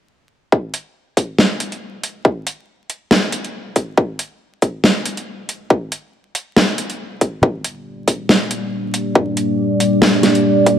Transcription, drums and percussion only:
0.52 kick
0.74 closed hi-hat
1.17 kick, closed hi-hat
1.39 snare
1.60 closed hi-hat
1.72 closed hi-hat
2.03 closed hi-hat
2.25 kick
2.47 closed hi-hat
2.90 closed hi-hat
3.11 snare
3.32 closed hi-hat
3.44 closed hi-hat
3.76 kick, closed hi-hat
3.97 kick
4.19 closed hi-hat
4.62 kick, closed hi-hat
4.84 snare
5.06 closed hi-hat
5.17 closed hi-hat
5.49 closed hi-hat
5.70 kick
5.92 closed hi-hat
6.35 closed hi-hat
6.57 snare
6.78 closed hi-hat
6.90 closed hi-hat
7.21 kick, closed hi-hat
7.43 kick
7.64 closed hi-hat
8.08 kick, closed hi-hat
8.29 snare
8.51 closed hi-hat
8.94 closed hi-hat
9.15 kick
9.37 closed hi-hat
9.80 closed hi-hat
10.02 snare
10.23 snare, closed hi-hat
10.35 closed hi-hat
10.66 kick, closed hi-hat

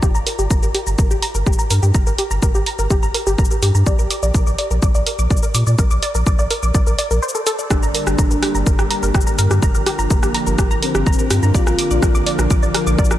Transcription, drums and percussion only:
0.03 kick, shaker
0.15 shaker
0.27 open hi-hat, shaker
0.39 shaker
0.51 kick, shaker
0.63 shaker
0.75 open hi-hat
0.87 shaker
0.98 kick, shaker
1.11 shaker
1.22 open hi-hat
1.35 shaker
1.47 kick, shaker
1.53 shaker
1.59 shaker
1.71 open hi-hat, shaker
1.83 shaker
1.94 kick, shaker
2.07 shaker
2.18 open hi-hat, shaker
2.31 shaker
2.42 kick, shaker
2.55 shaker
2.66 open hi-hat
2.79 shaker
2.90 kick, shaker
3.03 shaker
3.14 open hi-hat
3.27 shaker
3.38 kick, shaker
3.45 shaker
3.51 shaker
3.63 open hi-hat, shaker
3.75 shaker
3.86 kick, shaker
3.99 shaker
4.11 open hi-hat, shaker
4.23 shaker
4.34 kick, shaker
4.47 shaker
4.58 open hi-hat
4.71 shaker
4.82 kick, shaker
4.95 shaker
5.07 open hi-hat
5.19 shaker
5.31 kick, shaker
5.37 shaker
5.43 shaker
5.55 open hi-hat, shaker
5.67 shaker
5.79 kick, shaker
5.91 shaker
6.03 open hi-hat, shaker
6.15 shaker
6.27 kick, shaker
6.39 shaker
6.51 open hi-hat, shaker
6.63 shaker
6.75 kick, shaker
6.87 shaker
6.99 open hi-hat, shaker
7.11 shaker
7.23 shaker
7.29 shaker
7.35 shaker
7.47 open hi-hat, shaker
7.59 shaker
7.71 kick, cross-stick, shaker
7.83 shaker
7.95 open hi-hat, shaker
8.07 cross-stick, shaker
8.19 kick, shaker
8.31 shaker
8.43 cross-stick, open hi-hat
8.55 shaker
8.66 kick, shaker
8.79 cross-stick, shaker
8.91 open hi-hat
9.03 shaker
9.15 kick, cross-stick, shaker
9.21 shaker
9.27 shaker
9.39 open hi-hat, shaker
9.51 cross-stick, shaker
9.63 kick, shaker
9.75 shaker
9.86 cross-stick, open hi-hat, shaker
9.99 shaker
10.10 kick, shaker
10.23 cross-stick, shaker
10.34 open hi-hat
10.47 shaker
10.59 kick, cross-stick, shaker
10.71 shaker
10.83 open hi-hat
10.95 cross-stick, shaker
11.07 kick, shaker
11.13 shaker
11.19 shaker
11.31 cross-stick, open hi-hat, shaker
11.43 shaker
11.55 kick, shaker
11.67 cross-stick, shaker
11.79 open hi-hat, shaker
11.91 shaker
12.03 kick, cross-stick, shaker
12.15 shaker
12.27 open hi-hat
12.39 cross-stick, shaker
12.51 kick, shaker
12.63 shaker
12.75 cross-stick, open hi-hat
12.87 shaker
12.99 kick, shaker
13.05 shaker
13.11 cross-stick, shaker

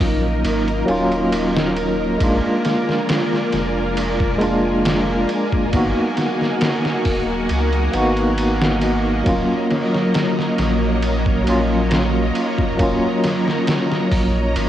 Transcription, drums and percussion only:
0.00 kick, open hi-hat
0.45 ride
0.68 ride
0.88 ride
1.12 ride
1.32 ride
1.56 snare
1.76 ride
2.20 kick, ride
2.65 snare, ride
2.89 snare
3.09 snare, ride
3.33 snare
3.52 snare, ride
3.97 ride
4.20 kick
4.41 ride
4.85 snare, ride
5.29 ride
5.52 kick
5.73 kick, ride
6.17 snare, ride
6.41 snare
6.61 snare, ride
6.85 snare
7.05 kick, open hi-hat
7.49 ride
7.73 ride
7.93 ride
8.17 ride
8.38 ride
8.62 snare
8.81 ride
9.26 kick, ride
9.70 snare, ride
9.95 snare
10.14 snare, ride
10.39 snare
10.58 snare, ride
11.02 ride
11.26 kick
11.47 ride
11.91 snare, ride
12.35 ride
12.58 kick
12.79 kick, ride
13.24 snare, ride
13.48 snare
13.67 snare, ride
13.92 snare
14.12 kick, open hi-hat
14.56 ride

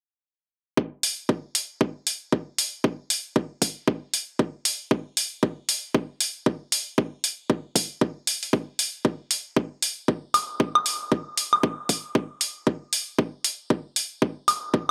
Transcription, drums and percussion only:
0.77 kick
1.03 open hi-hat
1.29 kick
1.55 open hi-hat
1.81 kick
2.07 open hi-hat
2.32 kick
2.58 open hi-hat
2.84 kick
3.10 open hi-hat
3.36 kick
3.62 kick, open hi-hat
3.88 kick
4.14 open hi-hat
4.39 kick
4.65 open hi-hat
4.91 kick
5.17 open hi-hat
5.43 kick
5.69 open hi-hat
5.95 kick
6.20 open hi-hat
6.46 kick
6.72 open hi-hat
6.98 kick
7.24 open hi-hat
7.50 kick
7.76 kick, open hi-hat
8.01 kick
8.27 open hi-hat
8.43 open hi-hat
8.53 kick
8.79 open hi-hat
9.05 kick
9.31 open hi-hat
9.57 kick
9.82 open hi-hat
10.08 kick
10.34 open hi-hat, high woodblock
10.60 kick
10.75 high woodblock
10.86 open hi-hat
11.12 kick
11.37 open hi-hat
11.53 high woodblock
11.63 kick
11.89 kick, open hi-hat
12.15 kick
12.41 open hi-hat
12.67 kick
12.93 open hi-hat
13.19 kick
13.44 open hi-hat
13.70 kick
13.96 open hi-hat
14.22 kick
14.48 open hi-hat, high woodblock
14.74 kick

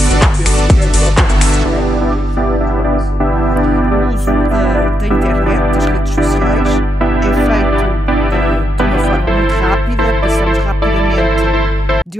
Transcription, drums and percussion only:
0.10 closed hi-hat, shaker
0.22 kick, clap, closed hi-hat, ride, shaker
0.34 open hi-hat, shaker
0.46 finger snap, open hi-hat, ride, shaker
0.58 closed hi-hat, shaker
0.70 kick, closed hi-hat, ride, shaker
0.82 closed hi-hat, shaker
0.94 open hi-hat, ride, shaker
1.06 closed hi-hat, shaker
1.17 kick, clap, closed hi-hat, ride, shaker
1.29 closed hi-hat, shaker
1.41 finger snap, open hi-hat, ride, shaker
1.53 closed hi-hat, shaker

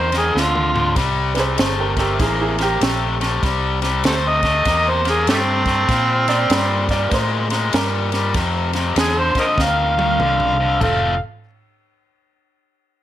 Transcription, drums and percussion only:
0.12 snare, ride
0.37 snare
0.55 mid tom
0.76 floor tom
0.96 kick, snare, ride
1.35 snare, ride
1.58 snare, ride
1.97 kick, snare, ride
2.20 kick, snare, ride
2.58 snare, ride
2.81 snare, ride
3.21 snare, ride
3.43 kick, snare, ride
3.82 snare, ride
4.04 snare, ride
4.43 kick, snare, ride
4.65 kick, snare, ride
5.05 snare, ride
5.27 snare, ride
5.66 kick, snare, ride
5.89 kick, snare, ride
6.28 snare, ride
6.50 snare, ride
6.89 kick, snare, ride
7.11 kick, snare, ride
7.50 snare, ride
7.73 snare, ride
8.12 snare, ride
8.34 kick, snare, ride
8.73 snare, ride
8.96 snare, ride
9.35 kick, snare, ride
9.58 kick, snare
9.99 high tom
10.20 mid tom
10.40 mid tom
10.81 kick, floor tom, crash

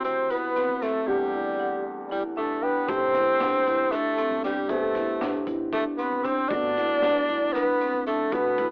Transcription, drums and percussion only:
0.04 closed hi-hat
0.30 closed hi-hat
0.56 snare, closed hi-hat
0.82 snare, closed hi-hat
2.88 kick, closed hi-hat
3.14 snare, closed hi-hat
3.40 snare, closed hi-hat
3.66 snare, closed hi-hat
3.92 closed hi-hat
4.18 closed hi-hat
4.44 snare, closed hi-hat
4.69 kick, closed hi-hat
4.95 kick, snare, closed hi-hat
5.21 snare, closed hi-hat
5.47 kick, closed hi-hat
5.72 kick, closed hi-hat
5.98 closed hi-hat
6.25 kick, closed hi-hat
6.51 kick, closed hi-hat
6.77 snare, closed hi-hat
7.02 snare, closed hi-hat
7.28 closed hi-hat
7.55 snare, closed hi-hat
7.81 closed hi-hat
8.07 closed hi-hat
8.32 kick, closed hi-hat
8.58 kick, closed hi-hat

